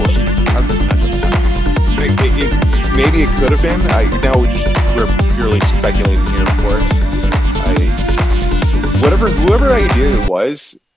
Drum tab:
RD |----------------|----------------|----------------|x---x---x---x---|
HH |xxoxxxoxxxoxxxox|xxoxxxoxxxoxxxox|xxoxxxoxxxoxxxox|xxoxxxoxxxoxxxox|
CP |----x-------xx--|----x-------x---|--x-x-------xx--|----x-------x---|
SD |-r--r---r--r---r|--r---r--r---r--|r---r--r---r--r-|---r--r---r--r--|
BD |o---o---o---o---|o---o---o---o---|o---o---o---o---|o---o---o---o---|

RD |x---x---x---x---|x---x---x---x---|
HH |xxoxxxoxxxoxxxox|xxo-xxoxxxoxxxox|
CP |----x-------xx--|----x-------x---|
SD |-r--r---r--r---r|--r---r--r---r--|
BD |o---o---o---o---|o---o---o---o---|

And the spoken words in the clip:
did she, how did this matchup happen? it, it- maybe it could have been. I now we just we're purely speculating here, of course. I whatever whoever idea it was,